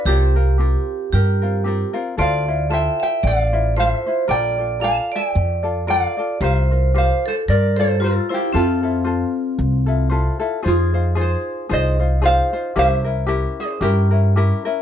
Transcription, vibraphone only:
X:1
M:4/4
L:1/8
Q:"Swing" 1/4=113
K:F
V:1 name="Vibraphone"
G4 G3 z | d2 e e d2 c2 | d2 f d3 d2 | c2 c A B A F E |
C6 z2 | [K:Fm] z8 | z8 |]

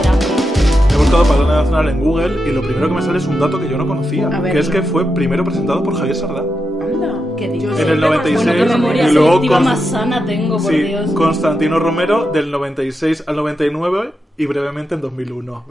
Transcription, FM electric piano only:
X:1
M:4/4
L:1/16
Q:"Swing 16ths" 1/4=174
K:Am
V:1 name="FM electric piano"
[B,DEGB]3 [B,DEGB]4- [B,DEGB] z3 [A,DEFd]3 [A,DEFB]2 | [A,CEGB]16 | [^F,CDEA]16 | [G,CEFA]16 |
[G,B,DEG]16 | [A,CEGB]16 | [^F,CDEA]16 | [G,CEFA]16 |
[G,B,DEG]16 |]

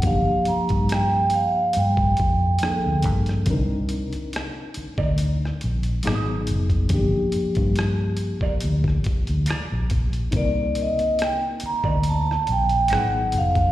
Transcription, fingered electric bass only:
X:1
M:4/4
L:1/16
Q:"Swing 16ths" 1/4=70
K:Cm
V:1 name="Fingered electric bass" clef=bass
G,,, z2 G,,4 z G,,2 F,,2 z D,, G,,2 | C,,3 z4 D,,3 B,,,2 A,,,2 F,,,2 | G,,, z2 G,,4 z D,,2 z D,, z B,,, B,,,2 | C,,3 z4 D,,3 B,,,2 A,,,2 F,,,2 |]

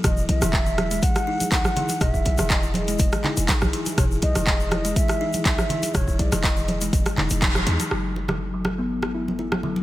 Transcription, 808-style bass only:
X:1
M:4/4
L:1/16
Q:1/4=122
K:E
V:1 name="808-style bass" clef=bass
E,,,2 B,,, E,,,4- E,,, z4 B,,, z3 | E,,,2 B,,, E,,,4- E,,, E,,, z2 E,,, z B,,, z2 | E,,,2 B,,, E,,,4- E,,, z4 B,,, z3 | E,,,2 B,,, E,,,4- E,,, E,,, z E,,, E,,,3 E,, z |
F,,,16 |]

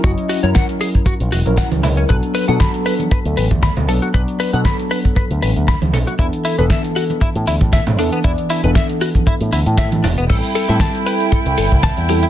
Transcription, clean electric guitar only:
X:1
M:4/4
L:1/16
Q:"Swing 16ths" 1/4=117
K:Em
V:1 name="Clean electric guitar"
F z F ^c f z ^G z F z F z f z E ^C | B z B f b z B z B z B z b z A F | B z B f b z B z B z B z b z A F | E z E B e z F z E z E z e z D B, |
E z E B e z F z E z E z e z D B, | A z A e a z B z A z A z a z G E |]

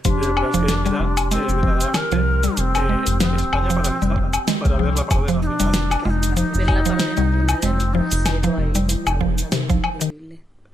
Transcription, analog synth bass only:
X:1
M:4/4
L:1/16
Q:"Swing 16ths" 1/4=95
K:Fdor
V:1 name="Analog synth bass" clef=bass
F,,,2 z F,,,2 z F,,,2 z F,,,2 z2 C,,2 z | F,,,2 z F,,,2 z F,,,2 z F,,,2 z2 C,,2 z | F,,,2 z F,,,2 z F,,,2 z F,,,2 z2 C,,2 z | F,,,2 z F,,,2 z F,,,2 z F,,,2 z2 C,, z2 |]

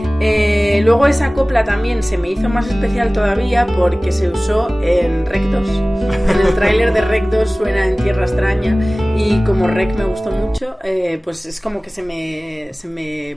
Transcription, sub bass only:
X:1
M:4/4
L:1/16
Q:1/4=91
K:D
V:1 name="Sub bass" clef=bass
D,,2 D,,2 E,,2 D,,2 A,,,2 A,,,4 F,,,2 | G,,,2 G,,,2 B,,,2 C,,2 D,,2 B,,,2 A,,,2 A,,,2 | G,,,2 G,,,2 A,,,2 G,,,2 B,,,2 B,,,4 A,,,2 | B,,,2 B,,,2 C,,2 D,,2 A,,,2 F,,, F,,, E,,, z E,,, A,,, |]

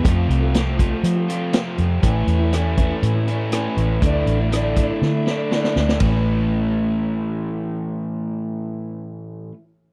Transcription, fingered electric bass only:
X:1
M:4/4
L:1/8
Q:1/4=121
K:A
V:1 name="Fingered electric bass" clef=bass
=F,, =C,,3 =F,3 F,, | A,,, E,,3 A,,3 A,,, | D,, A,,,3 D,3 D,, | A,,,8- |
A,,,8 |]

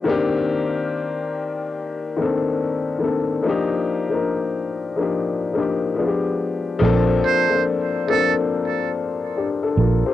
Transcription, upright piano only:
X:1
M:4/4
L:1/16
Q:"Swing 16ths" 1/4=71
K:Bb
V:1 name="Upright piano"
[E,B,CDG]6 z4 [E,B,CDA]3 z [E,B,CDA]2 | [F,B,DEG]2 z [F,B,DEB]3 z [F,B,DEG]2 z [F,B,DEG]2 [F,_A,=B,DFG]3 z | [F,B,CDA]2 z [F,B,CDA]2 z [F,B,CDA]6 [DG] [DA] [FB] [Gc] |]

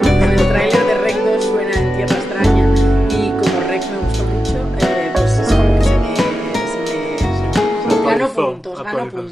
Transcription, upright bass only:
X:1
M:4/4
L:1/16
Q:"Swing 16ths" 1/4=88
K:F#phr
V:1 name="Upright bass" clef=bass
E,,,3 z6 z E,,,2 z2 F,,,2- | F,,,2 G,,, z4 A,,,3 F,,,2 z2 A,,, z | F,,,3 z6 z F,,,2 z4 |]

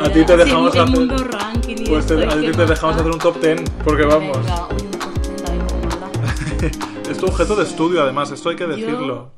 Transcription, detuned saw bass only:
X:1
M:4/4
L:1/16
Q:"Swing 16ths" 1/4=133
K:Ab
V:1 name="Detuned saw bass" clef=bass
A,,,3 A,,, z2 A,, E,,, z A,,, z6 | A,,,3 A,,, z2 A,, E,,, z A,,, z6 | B,,,3 B,,, z2 B,, A,,, z B,,, z6 | B,,,3 B,,, z2 B,, A,,, z B,,, z6 |
A,,,2 z12 z2 |]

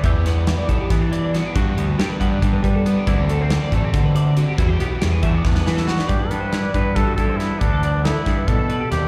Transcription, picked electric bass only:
X:1
M:7/8
L:1/8
Q:1/4=139
K:G
V:1 name="Picked electric bass" clef=bass
E,,3 B,,, E,3 | G,, D,, G,, G,, G,, G,2 | D,,3 A,,, D,3 | E,, B,,, E,, E,, E,, E,2 |
G,, G,,2 G,, G,, G,,2 | D,,3 G,, B,,2 ^D,, |]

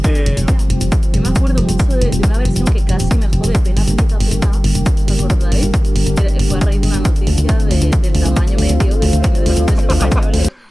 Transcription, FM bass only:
X:1
M:4/4
L:1/16
Q:1/4=137
K:Gm
V:1 name="FM bass" clef=bass
z2 F,,, F,,, z2 F,,, F,,, z2 F,,, E,,, z2 F,,, F,,, | z2 F,,, F,,, z2 F,,, F,,, z2 F,,, E,,, z2 F,,, F,,, | z2 G,,, G,,, z2 G,,, G,,, z2 G,,, F,,, z2 G,,, G,,, | z2 G,,, G,,, z2 G,,, G,,, z2 G,,, F,,, z2 G,,, G,,, |
z2 D,, D,, z2 D,, D,, z2 D,, C,, z2 D,, D,, | z2 D,, D,, z2 D,, D,, z2 D,, C,, z2 D,, D,, |]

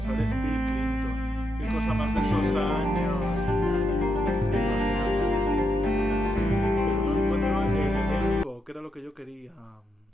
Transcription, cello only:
X:1
M:4/4
L:1/8
Q:"Swing 16ths" 1/4=114
K:Gdor
V:1 name="Cello" clef=bass
A, C4 z A,2 | G,2 F,2 F,3 z | G, B,4 z A,2 | G,2 z G,4- G, |]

